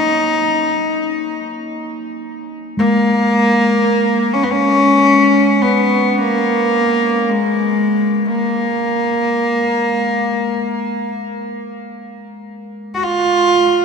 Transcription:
0.00 1.63 A#3 soft
0.00 1.38 D#4 medium
2.77 10.22 G#3 medium
2.77 4.35 A#3 medium
4.34 4.45 C#4 medium
4.43 4.52 B3 medium
4.51 5.63 C#4 medium
5.62 6.19 B3 medium
6.18 7.31 A#3 medium
7.29 8.31 G#3 medium
8.30 11.20 A#3 medium
12.95 13.05 F#4 medium
13.04 13.85 F4 medium

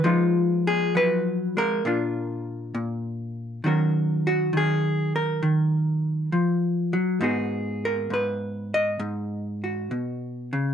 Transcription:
0.00 1.80 F3 medium
0.00 0.67 B4 loud
0.05 0.94 G#3 soft
0.05 1.81 D#4 soft
0.05 1.81 F4 medium
0.67 0.95 G#4 loud
0.95 1.56 F#3 medium
0.95 1.57 B4 loud
1.57 1.84 G#3 medium
1.57 3.64 A#4 loud
1.85 2.73 A#2 medium
1.85 3.61 A#3 medium
1.85 3.61 D4 medium
1.85 3.61 F4 medium
2.75 3.60 A#2 medium
3.64 4.52 D#3 medium
3.64 6.93 F#3 soft
3.64 7.20 C#4 soft
3.64 4.27 F#4 medium
3.64 4.57 A#4 soft
4.27 4.54 F#4 medium
4.53 5.41 D#3 medium
4.57 5.15 G#4 medium
5.16 6.33 A#4 medium
5.43 6.32 D#3 medium
6.32 6.94 F3 medium
6.93 7.21 F#3 medium
7.21 8.09 G#2 medium
7.21 10.73 B3 medium
7.21 10.73 D#4 soft
7.21 7.85 F#4 soft
7.21 8.12 G#4 medium
7.85 8.12 A#4 medium
8.10 8.98 G#2 medium
8.10 8.74 B4 medium
8.74 9.91 D#5 loud
8.99 9.90 G#2 medium
9.64 10.73 F#4 soft
9.91 10.52 B2 medium
10.53 10.73 C#3 medium

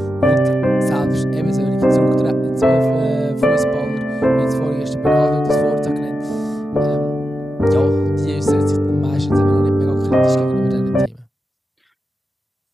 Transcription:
0.00 0.20 G2 soft
0.00 0.25 D3 soft
0.00 0.18 A#3 soft
0.00 0.18 D4 soft
0.00 0.22 G4 soft
0.00 0.25 A#4 medium
0.00 0.24 C5 medium
0.22 1.02 C3 soft
0.22 0.61 G4 soft
0.22 0.65 D5 medium
0.62 1.40 G3 soft
0.62 1.78 D#4 soft
0.62 1.78 G4 soft
0.62 1.81 C5 medium
1.03 1.80 C3 soft
1.41 2.58 G3 soft
1.82 2.59 C3 soft
1.82 2.58 D#4 medium
1.82 2.58 G4 soft
1.82 2.38 C5 medium
2.62 4.20 C3 medium
2.62 3.41 A4 medium
2.62 3.78 C5 medium
2.62 3.45 E5 medium
3.01 3.80 A3 soft
3.41 5.00 C4 soft
3.41 4.20 A4 medium
3.41 4.25 D5 medium
3.82 5.01 A3 soft
4.22 5.02 C3 soft
4.22 5.01 E4 soft
4.22 5.01 A4 medium
4.22 5.01 C5 medium
5.05 6.71 D3 soft
5.05 5.48 F#4 medium
5.05 5.48 A4 medium
5.05 5.49 D#5 medium
5.46 6.28 A3 soft
5.46 6.71 F#4 soft
5.46 6.71 A4 medium
5.50 6.75 D5 medium
5.87 7.55 D4 soft
6.29 7.55 A3 soft
6.72 7.56 D3 soft
6.72 7.57 F#4 soft
6.72 7.57 A4 soft
6.72 7.36 D5 medium
7.60 8.44 G2 medium
7.60 8.45 D4 soft
7.60 8.84 G4 soft
7.60 8.49 A#4 medium
8.03 8.87 D3 soft
8.46 9.29 G2 soft
8.46 9.29 D4 soft
8.46 9.33 A4 medium
8.89 10.08 D3 soft
9.30 10.09 G2 soft
9.30 10.08 A#3 soft
9.30 10.08 D4 soft
9.30 10.10 G4 medium
10.11 10.92 C3 medium
10.11 10.93 G4 medium
10.11 11.06 C5 medium
10.11 10.97 D#5 medium
10.53 11.06 G3 soft
10.93 11.06 C3 soft
10.93 11.06 G4 medium
10.93 11.06 D5 medium

